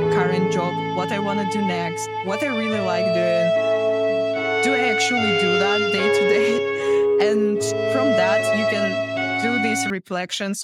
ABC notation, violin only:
X:1
M:3/4
L:1/8
Q:1/4=74
K:A
V:1 name="Violin"
A4- A d | e4 f2 | ^e2 c2 z2 | e4 f2 |]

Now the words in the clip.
current job, what I want to do next, what I really like doing. Do I actually do that day to day? And from that, you can do these reflections